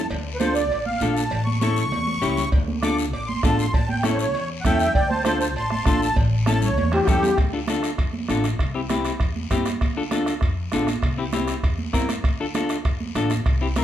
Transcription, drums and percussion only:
0.10 cowbell, high conga, long guiro
0.40 cowbell, high conga, short guiro
0.55 short guiro
0.70 cowbell, high conga, long guiro
0.86 high conga
1.00 cowbell, high conga, short guiro
1.17 short guiro
1.30 cowbell, high conga, long guiro
1.47 high conga
1.61 cowbell, high conga, short guiro
1.76 short guiro
1.92 cowbell, high conga, long guiro
2.07 high conga
2.22 cowbell, low conga, short guiro
2.37 low conga, short guiro
2.52 bombo low, cowbell, high conga, long guiro
2.68 high conga
2.83 bombo rim, cowbell, high conga, short guiro
2.98 short guiro
3.13 cowbell, high conga, long guiro
3.29 high conga
3.43 bombo low, bombo rim, cowbell, high conga, low timbale, short guiro
3.59 short guiro
3.74 bombo low, cowbell, high conga, long guiro
3.89 high conga
4.03 bombo rim, cowbell, high conga, short guiro
4.19 short guiro
4.35 cowbell, high conga, long guiro
4.64 bombo low, bombo rim, cowbell, high conga, low conga, short guiro
4.79 short guiro
4.95 bombo low, cowbell, high conga, long guiro
5.11 high conga
5.25 bombo rim, cowbell, high conga, short guiro
5.41 short guiro
5.56 cowbell, high conga, long guiro
5.70 bombo rim, high conga
5.85 bombo low, bombo rim, cowbell, high conga, short guiro
6.02 short guiro
6.16 bombo low, cowbell, high conga, long guiro
6.46 bombo rim, cowbell, high conga, short guiro
6.62 low conga, short guiro
6.77 cowbell, high conga, long guiro
6.92 bombo rim, high conga, high timbale
7.07 bombo low, bombo rim, cowbell, low conga, short guiro
7.23 low conga, low timbale, short guiro
7.38 bombo low, bombo rim, high timbale, long guiro
7.53 high conga
7.68 bombo rim, high conga, high timbale, short guiro
7.83 bombo rim, high timbale, short guiro
7.98 bombo low, bombo rim, high conga, high timbale, long guiro
8.13 high conga
8.28 bombo rim, high conga, high timbale, low timbale, short guiro
8.44 bombo rim, high timbale, short guiro
8.59 bombo low, bombo rim, high timbale, long guiro
8.75 high conga
8.89 bombo rim, high conga, high timbale, short guiro
9.05 bombo rim, high timbale, short guiro
9.20 bombo low, bombo rim, high conga, high timbale, long guiro
9.36 high conga
9.51 bombo low, bombo rim, high conga, high timbale, short guiro
9.65 bombo rim, high conga, high timbale, short guiro
9.81 bombo low, bombo rim, high timbale, long guiro
9.97 high conga
10.11 bombo rim, high conga, high timbale, short guiro
10.26 bombo rim, high timbale, short guiro
10.41 bombo low, bombo rim, high conga, high timbale, long guiro
10.72 bombo rim, high conga, high timbale, low timbale, short guiro
10.87 bombo rim, high conga, high timbale, short guiro
11.02 bombo low, bombo rim, high timbale, long guiro
11.19 high conga
11.32 bombo rim, high conga, high timbale, short guiro
11.48 bombo rim, high timbale, short guiro
11.63 bombo low, bombo rim, high conga, high timbale, long guiro
11.78 high conga
11.93 bombo low, bombo rim, high conga, high timbale, low timbale, short guiro
12.09 bombo rim, high conga, high timbale, short guiro
12.24 bombo low, bombo rim, high timbale, long guiro
12.40 high conga
12.54 bombo rim, high conga, high timbale, short guiro
12.69 bombo rim, high timbale, short guiro
12.85 bombo low, bombo rim, high conga, high timbale, long guiro
13.00 high conga
13.15 bombo rim, high conga, high timbale, short guiro
13.30 bombo rim, high conga, high timbale, short guiro
13.46 bombo low, bombo rim, high timbale, long guiro
13.61 high conga
13.76 bombo rim, high conga, high timbale, short guiro

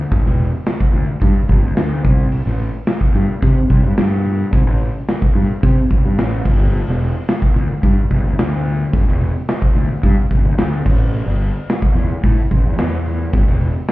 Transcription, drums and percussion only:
0.12 kick, open hi-hat
0.26 snare
0.39 open hi-hat
0.66 snare, open hi-hat
0.80 kick
0.94 open hi-hat
1.21 kick, open hi-hat
1.48 kick, open hi-hat
1.77 snare, open hi-hat
2.05 kick, open hi-hat
2.32 open hi-hat
2.46 snare
2.60 open hi-hat
2.87 snare, open hi-hat
3.01 kick
3.15 open hi-hat
3.42 kick, open hi-hat
3.70 kick, open hi-hat
3.98 snare, open hi-hat
4.26 open hi-hat
4.53 kick, open hi-hat
4.81 open hi-hat
5.08 snare, open hi-hat
5.22 kick
5.37 open hi-hat
5.63 kick, open hi-hat
5.91 kick, open hi-hat
6.18 snare, open hi-hat
6.45 kick, crash
6.87 snare
7.01 open hi-hat
7.28 snare, open hi-hat
7.42 kick
7.56 open hi-hat
7.83 kick, open hi-hat
8.11 kick, open hi-hat
8.39 snare, open hi-hat
8.66 open hi-hat
8.93 kick, open hi-hat
9.08 snare
9.21 open hi-hat
9.49 snare, open hi-hat
9.62 kick
9.76 open hi-hat
10.03 kick, open hi-hat
10.31 kick, open hi-hat
10.58 snare, open hi-hat
10.86 kick, crash
11.41 open hi-hat
11.70 snare, open hi-hat
11.82 kick
11.97 open hi-hat
12.24 kick, open hi-hat
12.51 kick, open hi-hat
12.78 snare, open hi-hat
13.06 open hi-hat
13.33 kick, open hi-hat
13.47 snare
13.61 open hi-hat
13.88 snare, open hi-hat

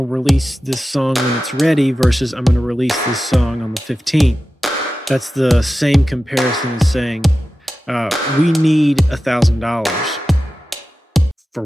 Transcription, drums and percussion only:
0.29 kick, closed hi-hat
0.73 closed hi-hat
1.16 clap, closed hi-hat
1.60 closed hi-hat
2.03 kick, closed hi-hat
2.47 kick
2.90 clap, closed hi-hat
3.34 kick, closed hi-hat
3.77 closed hi-hat
4.20 kick, closed hi-hat
4.63 clap, closed hi-hat
5.07 closed hi-hat
5.51 kick, closed hi-hat
5.94 kick
6.37 clap, closed hi-hat
6.81 kick, closed hi-hat
7.24 kick, closed hi-hat
7.68 closed hi-hat
8.11 clap, closed hi-hat
8.55 closed hi-hat
8.98 kick, closed hi-hat
9.42 kick
9.85 clap, closed hi-hat
10.29 kick, closed hi-hat
10.72 closed hi-hat
11.16 kick, closed hi-hat

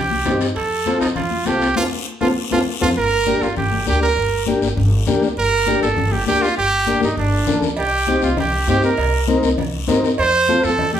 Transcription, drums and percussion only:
0.11 high conga
0.25 high conga, low conga, high timbale, low timbale, short guiro
0.41 high timbale, short guiro
0.56 high timbale, long guiro
0.86 high conga, high timbale, short guiro
1.01 high timbale, short guiro
1.16 low conga, high timbale, long guiro
1.31 high conga
1.46 high conga, high timbale, low timbale, short guiro
1.62 high timbale, short guiro
1.76 high conga, high timbale, long guiro
2.21 high conga, high timbale, long guiro
2.51 high conga, high timbale, long guiro
2.81 high conga, high timbale, long guiro
2.96 long guiro
3.26 high conga, short guiro
3.42 short guiro
3.56 low conga, long guiro
3.72 high conga
3.87 high conga, short guiro
4.02 short guiro
4.17 long guiro
4.46 high conga, short guiro
4.62 short guiro
4.77 low conga, long guiro
5.07 high conga, low conga, short guiro
5.22 short guiro
5.37 long guiro
5.67 high conga, short guiro
5.83 short guiro
5.97 low conga, long guiro
6.12 high conga
6.26 high conga, short guiro
6.43 short guiro
6.59 long guiro
6.87 high conga, short guiro
7.01 high conga, short guiro
7.18 long guiro
7.47 low conga, short guiro
7.62 low conga, short guiro
7.77 cowbell, long guiro
8.07 high conga, short guiro
8.22 short guiro
8.37 cowbell, low conga, long guiro
8.67 high conga, low timbale, short guiro
8.82 short guiro
8.97 cowbell, long guiro
9.28 high conga, short guiro
9.43 short guiro
9.58 cowbell, low conga, long guiro
9.88 high conga, low conga, low timbale, short guiro
10.04 short guiro
10.18 cowbell, long guiro
10.48 high conga, short guiro
10.63 short guiro
10.78 cowbell, low conga, long guiro
10.93 high conga

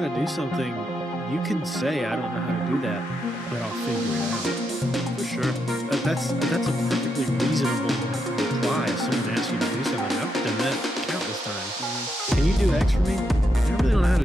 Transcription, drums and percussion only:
4.45 snare, closed hi-hat
4.57 closed hi-hat
4.69 open hi-hat
4.82 closed hi-hat, mid tom
4.94 snare, closed hi-hat
5.06 closed hi-hat
5.18 open hi-hat
5.31 closed hi-hat
5.43 snare, closed hi-hat, mid tom
5.56 closed hi-hat
5.68 open hi-hat
5.80 closed hi-hat
5.92 snare, closed hi-hat
6.05 closed hi-hat, mid tom
6.17 open hi-hat
6.29 closed hi-hat
6.42 snare, closed hi-hat
6.54 closed hi-hat
6.66 open hi-hat, mid tom
6.79 open hi-hat
6.91 snare, closed hi-hat
7.03 closed hi-hat
7.15 open hi-hat
7.28 closed hi-hat, mid tom
7.40 snare, closed hi-hat
7.52 closed hi-hat
7.65 open hi-hat
7.77 closed hi-hat
7.89 snare, closed hi-hat, mid tom
8.02 closed hi-hat
8.14 open hi-hat
8.26 closed hi-hat
8.38 snare, closed hi-hat
8.51 closed hi-hat, mid tom
8.63 snare, open hi-hat
8.75 closed hi-hat
8.87 snare, closed hi-hat
9.00 closed hi-hat
9.12 snare, open hi-hat, mid tom
9.25 closed hi-hat
9.37 snare, closed hi-hat
9.49 closed hi-hat
9.61 snare, open hi-hat
9.74 closed hi-hat, mid tom
9.86 snare, closed hi-hat
9.98 closed hi-hat
10.10 snare, open hi-hat
10.23 closed hi-hat
10.35 snare, closed hi-hat, mid tom
10.47 snare, closed hi-hat
10.59 snare, open hi-hat
10.72 snare, open hi-hat
10.84 snare, closed hi-hat
10.97 snare, closed hi-hat, mid tom
11.09 snare, open hi-hat
11.21 snare, closed hi-hat
12.32 kick, closed hi-hat, crash
12.44 closed hi-hat
12.56 open hi-hat
12.69 closed hi-hat, mid tom
12.81 kick, closed hi-hat
12.93 closed hi-hat
13.05 open hi-hat
13.18 closed hi-hat
13.30 kick, closed hi-hat, mid tom
13.43 closed hi-hat
13.55 open hi-hat
13.67 closed hi-hat
13.79 kick, closed hi-hat
13.92 closed hi-hat, mid tom
14.04 open hi-hat
14.16 closed hi-hat

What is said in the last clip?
to do something, you can say I don't know how to do that, but I'll figure it out. For sure. Uh, that's uh, that's a perfectly reasonable re- reply if someone asks you to do something. I've done that countless times. Mm-hmm. Can you do X for me? I really don't know how to